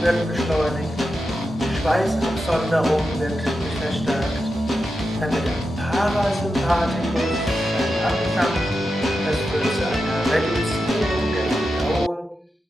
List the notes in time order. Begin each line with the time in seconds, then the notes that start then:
0.05 A1 A2 E3 A3, kick, open hi-hat
0.20 A1 A2 E3, open hi-hat
0.36 E2 A2 E3, snare, open hi-hat
0.51 E1 E2 B2 E3 G#3 B3, kick, open hi-hat
0.67 E1 E2 B2 E3 G#3, open hi-hat
0.82 E1 E2 B2 E3 G#3, open hi-hat
0.97 E1 E2 B2 E3 G#3, snare, open hi-hat
1.13 E1 E2 B2 E3 G#3 B3, kick, open hi-hat
1.28 F#1 F#2 C#3 F#3 A3 C#4, kick, open hi-hat
1.43 F#1 F#2 C#3 F#3 A3, open hi-hat
1.59 C#2 F#2 C#3 F#3 A3, snare, open hi-hat
1.75 D2 D3 A3 D4, kick, open hi-hat
1.90 A1 D3 A3, open hi-hat
2.05 D2 D3 A3, open hi-hat
2.21 B1 D3 A3, snare, open hi-hat
2.36 D2 D3 A3 D4, kick, open hi-hat
2.52 A1 A2 E3 A3, kick, open hi-hat
2.67 A1 A2 E3, open hi-hat
2.83 E2 A2 E3, snare, open hi-hat
2.98 E1 E2 B2 E3 G#3 B3, kick, open hi-hat
3.13 E1 E2 B2 E3 G#3, open hi-hat
3.28 E1 E2 B2 E3 G#3, open hi-hat
3.44 E1 E2 B2 E3 G#3, snare, open hi-hat
3.60 E1 E2 B2 E3 G#3 B3, kick, open hi-hat
3.74 F#1 F#2 C#3 F#3 A3 C#4, kick, open hi-hat
3.91 F#1 F#2 C#3 F#3 A3, open hi-hat
4.06 F#1 F#2 C#3 F#3 A3, snare, open hi-hat
4.22 D2 D3 A3 D4, kick, open hi-hat
4.36 A1 D3 A3, open hi-hat
4.52 D2 D3 A3, open hi-hat
4.67 B1 D3 A3, snare, open hi-hat
4.82 G#1 D3 A3 D4, kick, open hi-hat
4.99 A1 A2 E3 A3, kick, open hi-hat
5.13 A1 A2 E3, open hi-hat
5.29 E2 A2 E3, snare, open hi-hat
5.46 E1 E2 B2 E3 G#3 B3, kick, open hi-hat
5.61 E1 E2 B2 E3 G#3, open hi-hat
5.76 E1 E2 B2 E3 G#3, open hi-hat
5.92 E1 E2 B2 E3 G#3, snare, open hi-hat
6.07 E1 E2 B2 E3 G#3 B3, kick, open hi-hat
6.23 F#1 F#2 C#3 F#3, kick, open hi-hat
6.38 F#1 F#2 C#3, open hi-hat
6.54 C#2 F#2 C#3, snare, open hi-hat
6.69 D2 D3 F#3 A3 D4, kick, open hi-hat
6.84 A1 D3 F#3 A3, snare
7.00 D2 D3 F#3 A3, snare
7.16 E1 E2 B2 E3 G#3 B3 E5, snare
7.30 B1 E2 B2 E3 G#3 B3, snare
7.46 A1 A2 E3 A3 C#4 E4 A4 C#5, kick, crash
7.62 A1 A2 E3 A3 C#4 E4 A4
7.76 E2 A2 E3 A3 C#4 E4 A4, snare, crash
7.93 A1 A2 E3 A3 C#4 E4 A4
8.07 A1 A2 E3 A3 C#4 E4 A4 C#5, kick, crash
8.23 A2 E3 A3 C#4 E4 A4, kick
8.38 F#1 A2 E3 A3 C#4 E4 A4, snare, crash
8.53 G1 G2 D3 G3 B3 D4 G4 B4, kick
8.69 G1 G2 D3 G3 B3 D4 G4, crash
8.85 G1 G2 D3 G3 B3 D4 G4
9.01 D2 G2 D3 G3 B3 D4 G4, snare, crash
9.17 G1 G2 D3 G3 B3 D4 G4
9.31 G1 G2 D3 G3 B3 D4 G4, kick, crash
9.47 G2 D3 G3 B3 D4 G4, kick
9.62 G1 G2 D3 G3 B3 D4 G4 B4, snare, crash
9.77 G1 G2 D3 G3 B3 D4 G4, kick
9.92 A1 A2 E3 A3 C#4 E4 A4, kick, crash
10.08 A1 A2 E3 A3 C#4 E4
10.22 E2 A2 E3 A3 C#4 E4, snare, crash
10.38 A1 A2 E3 A3 C#4 E4
10.53 A1 A2 E3 A3 C#4 E4 A4, kick, crash
10.70 A2 E3 A3 C#4 E4, kick
10.85 A1 A2 E3 A3 C#4 E4, snare, crash
11.00 D2 D3 A3 D4 F#4, kick
11.16 D2 D3 A3 D4 F#4, crash
11.31 D2 D3 A3 D4 F#4
11.47 A2 D3 A3 D4 F#4, snare, crash
11.63 D2 D3 A3 D4 F#4
11.78 D2 D3 A3 D4 F#4, kick, crash
11.94 D3 A3 D4 F#4, kick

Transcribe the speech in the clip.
wird beschleunigt, Schweißabsonderung wird verstärkt. Dann wird der Parasympathikus verlangsamt. Das führt zu einer Reduzierung der Verdauung.